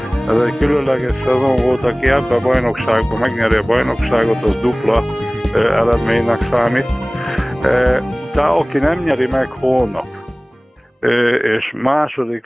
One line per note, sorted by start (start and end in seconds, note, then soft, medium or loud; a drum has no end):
0.00 0.09 G2 medium
0.00 2.04 C3 medium
0.00 0.11 F3 medium
0.00 1.07 A#3 medium
0.00 0.12 C4 medium
0.00 0.12 D#4 medium
0.00 0.13 F4 medium
0.00 0.14 G4 medium
0.00 0.12 G#4 medium
0.00 0.12 G#5 loud
0.12 0.28 C2 loud
0.12 0.34 D#3 medium
0.12 1.07 D#3 medium
0.12 0.35 A#3 medium
0.12 0.35 D4 loud
0.12 0.63 D#4 loud
0.12 0.84 A#4 loud
0.12 1.08 D5 medium
0.12 0.84 A#5 loud
0.12 kick loud
0.12 closed hi-hat medium
0.12 muted conga soft
0.37 0.53 C3 loud
0.37 open hi-hat medium
0.37 high conga medium
0.49 0.64 D#3 medium
0.49 0.63 A#3 medium
0.49 0.63 D4 medium
0.61 0.77 C2 medium
0.61 0.85 A#4 loud
0.61 kick loud
0.61 snare medium
0.61 closed hi-hat medium
0.61 muted conga soft
0.61 high conga medium
0.73 muted clean electric guitar stroke soft
0.73 muted conga soft
0.85 0.94 C3 loud
0.85 1.04 D#3 loud
0.85 0.98 A#3 loud
0.85 0.97 D4 loud
0.85 1.03 A#4 loud
0.85 open hi-hat medium
0.85 low conga medium
0.98 1.06 C3 loud
0.98 muted clean electric guitar stroke soft
1.03 1.11 A#4 medium
1.08 1.25 G#1 loud
1.08 2.05 D#3 medium
1.08 2.05 G#3 medium
1.08 2.05 D#4 medium
1.08 1.80 G#4 loud
1.08 1.58 G#4 loud
1.08 1.80 G#5 loud
1.08 muted clean electric guitar stroke soft
1.08 kick medium
1.08 closed hi-hat medium
1.08 muted conga soft
1.21 1.32 C4 medium
1.21 1.32 D#4 medium
1.21 1.34 G#4 medium
1.21 muted conga soft
1.33 1.42 G#2 medium
1.33 muted clean electric guitar stroke soft
1.33 open hi-hat medium
1.33 high conga medium
1.46 1.54 G#2 loud
1.46 muted clean electric guitar stroke medium
1.57 1.73 G#2 loud
1.57 1.84 G#4 loud
1.57 muted clean electric guitar stroke soft
1.57 kick loud
1.57 snare loud
1.57 closed hi-hat medium
1.57 muted conga soft
1.70 1.79 C4 medium
1.70 1.80 D#4 medium
1.70 1.82 G4 medium
1.70 muted conga soft
1.70 high conga medium
1.70 low conga medium
1.81 1.98 F#1 loud
1.81 1.96 C4 medium
1.81 1.94 D#4 medium
1.81 2.79 F4 loud
1.81 1.94 G#4 medium
1.81 open hi-hat medium
1.81 high conga medium
1.81 low conga medium
1.94 muted clean electric guitar stroke soft
2.04 2.22 G1 loud
2.04 2.77 D3 medium
2.04 2.77 F3 medium
2.04 4.92 A#3 medium
2.04 2.28 A#3 medium
2.04 2.77 F4 medium
2.04 2.29 F4 loud
2.04 2.29 G4 loud
2.04 2.53 C5 medium
2.04 2.53 C6 loud
2.04 kick loud
2.04 closed hi-hat medium
2.30 2.46 G2 loud
2.30 muted clean electric guitar stroke soft
2.30 open hi-hat medium
2.30 high conga medium
2.42 2.57 A#3 soft
2.42 2.57 F4 medium
2.42 2.56 G4 medium
2.54 2.70 G1 loud
2.54 kick loud
2.54 snare loud
2.54 closed hi-hat medium
2.54 muted conga soft
2.54 high conga medium
2.67 muted clean electric guitar stroke medium
2.67 muted conga soft
2.77 2.87 G2 loud
2.77 5.89 C3 medium
2.77 3.98 F3 medium
2.77 2.97 C4 loud
2.77 3.98 D#4 medium
2.77 2.92 F4 loud
2.77 2.90 G4 loud
2.77 3.45 A#4 loud
2.77 3.45 A#5 loud
2.77 open hi-hat medium
2.77 low conga medium
2.91 2.99 G2 loud
2.91 muted clean electric guitar stroke soft
2.91 snare soft
3.02 3.18 G1 loud
3.02 muted clean electric guitar stroke soft
3.02 kick loud
3.02 closed hi-hat medium
3.16 3.26 C4 medium
3.16 3.26 F4 medium
3.16 3.27 G4 medium
3.16 muted conga soft
3.27 3.35 G2 loud
3.27 muted clean electric guitar stroke soft
3.27 open hi-hat medium
3.27 high conga medium
3.39 3.47 G2 loud
3.39 muted clean electric guitar stroke medium
3.50 3.66 G2 medium
3.50 3.59 G#3 medium
3.50 3.59 G#4 medium
3.50 muted clean electric guitar stroke medium
3.50 kick loud
3.50 snare loud
3.50 closed hi-hat medium
3.50 muted conga soft
3.59 3.67 A#3 medium
3.59 3.67 A#4 medium
3.63 muted clean electric guitar stroke medium
3.63 muted conga soft
3.63 high conga medium
3.63 low conga medium
3.67 3.75 C4 medium
3.67 3.75 C5 medium
3.74 3.91 B1 medium
3.74 3.95 C4 medium
3.74 3.83 D4 medium
3.74 3.88 F4 loud
3.74 3.86 G4 loud
3.74 3.84 D5 medium
3.74 open hi-hat medium
3.74 high conga medium
3.74 low conga medium
3.84 3.92 D#4 medium
3.84 3.92 D#5 loud
3.84 muted clean electric guitar stroke soft
3.91 3.99 F4 loud
3.91 3.99 F5 medium
3.98 4.15 C2 loud
3.98 4.21 D#3 medium
3.98 5.91 D#3 medium
3.98 4.22 A#3 medium
3.98 4.22 D4 medium
3.98 4.50 D#4 loud
3.98 4.71 G4 loud
3.98 4.95 D5 medium
3.98 4.71 G5 loud
3.98 kick loud
3.98 closed hi-hat medium
3.98 muted conga soft
4.23 4.39 C3 loud
4.23 muted clean electric guitar stroke soft
4.23 open hi-hat medium
4.23 high conga medium
4.36 4.51 D#3 medium
4.36 4.50 A#3 medium
4.36 4.50 D4 medium
4.47 4.63 C2 loud
4.47 4.75 A#4 loud
4.47 kick loud
4.47 snare loud
4.47 closed hi-hat medium
4.47 muted conga soft
4.47 high conga medium
4.60 muted clean electric guitar stroke medium
4.60 muted conga soft
4.71 4.80 C3 loud
4.71 4.90 D#3 loud
4.71 4.85 A#3 loud
4.71 4.83 D4 loud
4.71 5.71 G#4 loud
4.71 open hi-hat medium
4.71 low conga medium
4.85 4.92 C3 loud
4.85 muted clean electric guitar stroke soft
4.85 snare soft
4.95 5.11 G#1 loud
4.95 5.92 G#3 medium
4.95 5.92 D#4 medium
4.95 5.67 G#4 loud
4.95 5.67 G#5 loud
4.95 muted clean electric guitar stroke medium
4.95 kick loud
4.95 closed hi-hat medium
5.08 5.19 G#3 medium
5.08 5.19 C4 medium
5.08 5.21 G#4 medium
5.08 muted conga soft
5.20 5.29 G#2 loud
5.20 muted clean electric guitar stroke soft
5.20 open hi-hat medium
5.20 high conga medium
5.32 5.41 G#2 loud
5.32 muted clean electric guitar stroke soft
5.43 5.60 G#2 loud
5.43 muted clean electric guitar stroke medium
5.43 kick loud
5.43 snare loud
5.43 closed hi-hat medium
5.43 muted conga soft
5.56 5.67 G#3 medium
5.56 5.68 C4 medium
5.56 5.69 G4 medium
5.56 muted conga soft
5.56 high conga medium
5.56 low conga medium
5.68 5.84 F#1 loud
5.68 5.83 G#3 medium
5.68 5.82 C4 medium
5.68 6.67 G4 loud
5.68 5.81 G#4 medium
5.68 open hi-hat medium
5.68 high conga medium
5.68 low conga medium
5.81 muted clean electric guitar stroke soft
5.92 6.19 G1 loud
5.92 6.64 D3 medium
5.92 6.65 F3 medium
5.92 7.84 A#3 medium
5.92 6.15 D4 loud
5.92 6.64 F4 medium
5.92 6.15 F4 loud
5.92 6.40 A#4 medium
5.92 6.16 A#4 loud
5.92 6.40 A#5 loud
5.92 kick loud
5.92 closed hi-hat medium
5.92 muted conga soft
6.06 muted conga soft
6.16 6.33 G2 loud
6.16 muted clean electric guitar stroke medium
6.16 open hi-hat medium
6.16 high conga medium
6.29 6.44 D4 soft
6.29 6.44 F4 medium
6.29 6.43 A#4 medium
6.41 6.57 G1 loud
6.41 kick loud
6.41 snare loud
6.41 closed hi-hat medium
6.41 muted conga soft
6.41 high conga medium
6.53 6.61 A#3 medium
6.53 6.61 F4 medium
6.53 6.61 G4 medium
6.53 6.61 A#4 loud
6.53 muted clean electric guitar stroke soft
6.53 muted conga soft
6.64 7.85 C3 medium
6.64 6.74 C3 loud
6.64 7.85 D#3 medium
6.64 7.85 F3 medium
6.64 7.85 D4 loud
6.64 6.83 D#4 medium
6.64 6.78 F4 medium
6.64 7.38 F4 medium
6.64 6.77 A#4 medium
6.64 7.60 C5 loud
6.64 7.60 C6 loud
6.64 open hi-hat medium
6.64 low conga medium
6.78 6.86 C3 loud
6.78 muted clean electric guitar stroke medium
6.89 7.05 C2 loud
6.89 muted clean electric guitar stroke soft
6.89 kick medium
6.89 closed hi-hat medium
6.89 high conga medium
7.01 7.12 D#4 medium
7.01 7.13 F4 medium
7.01 7.13 A#4 medium
7.01 muted conga soft
7.13 7.22 C3 loud
7.13 muted clean electric guitar stroke soft
7.13 open hi-hat medium
7.13 high conga medium
7.26 7.34 C3 loud
7.26 7.34 A#3 loud
7.26 7.34 F4 medium
7.26 7.34 G4 medium
7.26 7.34 A#4 loud
7.26 muted clean electric guitar stroke soft
7.37 7.53 C3 loud
7.37 7.83 G4 loud
7.37 muted clean electric guitar stroke soft
7.37 kick loud
7.37 snare loud
7.37 closed hi-hat medium
7.37 muted conga soft
7.50 muted clean electric guitar stroke medium
7.50 muted conga soft
7.50 high conga medium
7.50 low conga medium
7.60 7.78 B1 loud
7.60 7.82 A#3 loud
7.60 7.74 D#4 medium
7.60 7.73 F4 loud
7.60 7.82 F4 loud
7.60 7.82 G4 loud
7.60 7.82 A#4 loud
7.60 7.72 A#4 loud
7.60 open hi-hat medium
7.60 high conga medium
7.60 low conga medium
7.73 7.85 D#4 medium
7.73 7.86 F4 medium
7.73 7.88 A#4 medium
7.85 8.12 C2 loud
7.85 9.77 C3 medium
7.85 8.08 D#3 medium
7.85 9.78 D#3 medium
7.85 8.08 A#3 loud
7.85 8.82 A#3 medium
7.85 8.82 D4 medium
7.85 8.09 D4 medium
7.85 8.81 G4 medium
7.85 8.10 G4 medium
7.85 8.81 G5 loud
7.85 kick loud
7.85 closed hi-hat medium
7.85 muted conga soft
7.99 muted conga soft
8.09 8.26 C3 loud
8.09 8.38 A#4 medium
8.09 muted clean electric guitar stroke medium
8.09 open hi-hat medium
8.09 high conga medium
8.22 8.37 D#3 soft
8.22 8.37 A#3 medium
8.22 8.36 D4 medium
8.35 8.50 C2 medium
8.35 8.62 G#4 loud
8.35 kick loud
8.35 snare loud
8.35 closed hi-hat medium
8.35 muted conga soft
8.35 high conga medium
8.46 muted clean electric guitar stroke soft
8.46 muted conga soft
8.57 8.75 C3 loud
8.57 8.77 D#3 medium
8.57 8.71 A#3 loud
8.57 8.70 D4 medium
8.57 8.83 G4 loud
8.57 open hi-hat medium
8.57 low conga medium
8.71 muted clean electric guitar stroke soft
8.82 8.91 G#1 loud
8.82 9.79 G#3 medium
8.82 9.79 D#4 medium
8.82 9.10 G4 loud
8.82 9.78 G#4 medium
8.82 9.78 G#5 loud
8.82 muted clean electric guitar stroke soft
8.82 kick medium
8.82 closed hi-hat soft
8.82 muted conga soft
8.82 high conga medium
8.95 9.03 G#1 medium
8.95 9.05 C4 medium
8.95 9.05 D#4 medium
8.95 9.07 G#4 medium
8.95 muted conga soft
9.06 9.23 G#2 loud
9.06 9.34 A#4 loud
9.06 muted clean electric guitar stroke medium
9.06 open hi-hat medium
9.06 high conga medium
9.19 muted clean electric guitar stroke medium
9.30 9.47 A#1 medium
9.30 9.58 G#4 loud
9.30 muted clean electric guitar stroke soft
9.30 kick loud
9.30 snare loud
9.30 closed hi-hat medium
9.43 9.53 C4 medium
9.43 9.54 D#4 medium
9.43 9.56 G4 medium
9.43 muted conga soft
9.43 high conga medium
9.43 low conga medium
9.54 9.71 F#1 medium
9.54 9.70 C4 medium
9.54 9.67 D#4 medium
9.54 10.06 F4 loud
9.54 9.67 G#4 medium
9.54 open hi-hat medium
9.54 high conga medium
9.67 muted clean electric guitar stroke medium
9.78 9.95 G1 loud
9.78 10.51 D3 medium
9.78 11.71 F3 medium
9.78 10.01 A#3 medium
9.78 11.71 A#3 medium
9.78 10.02 F4 loud
9.78 10.51 F4 medium
9.78 10.02 G4 loud
9.78 10.51 A#4 medium
9.78 10.51 A#5 medium
9.78 kick loud
9.78 closed hi-hat medium
9.92 muted conga soft
10.02 10.19 G2 loud
10.02 10.54 G4 loud
10.02 muted clean electric guitar stroke soft
10.02 open hi-hat medium
10.02 high conga medium
10.16 10.31 A#3 soft
10.16 10.30 F4 soft
10.16 10.30 G4 medium
10.28 10.44 G1 loud
10.28 kick loud
10.28 snare medium
10.28 closed hi-hat medium
10.28 muted conga soft
10.28 high conga medium
10.40 muted clean electric guitar stroke medium
10.40 muted conga soft
10.51 10.68 G2 loud
10.51 11.72 C3 medium
10.51 11.72 G3 medium
10.51 10.70 C4 medium
10.51 11.72 D#4 medium
10.51 10.64 F4 medium
10.51 10.62 G4 medium
10.51 10.76 A#4 loud
10.51 11.71 C5 medium
10.51 11.71 C6 loud
10.51 open hi-hat medium
10.51 low conga medium
10.64 muted clean electric guitar stroke soft
10.75 10.85 G1 loud
10.75 11.45 C5 loud
10.75 muted clean electric guitar stroke soft
10.75 kick medium
10.75 snare medium
10.75 high conga medium
10.88 10.96 G1 medium
10.88 10.98 C4 medium
10.88 10.99 F4 medium
10.88 11.00 G4 medium
10.99 11.27 G2 medium
10.99 muted clean electric guitar stroke soft
10.99 high tom medium
10.99 high conga medium
11.13 muted clean electric guitar stroke soft
11.13 high tom medium
11.24 11.40 A#1 medium
11.24 muted clean electric guitar stroke soft
11.24 kick loud
11.24 mid tom medium
11.24 muted conga soft
11.38 muted clean electric guitar stroke soft
11.38 muted conga soft
11.38 high conga medium
11.38 low conga medium
11.48 11.64 F#1 medium
11.48 11.61 C4 medium
11.48 11.60 F4 medium
11.48 11.59 G4 medium
11.48 floor tom loud
11.48 high conga medium
11.61 11.76 C4 medium
11.61 11.75 F4 medium
11.61 11.75 G4 medium
11.61 floor tom loud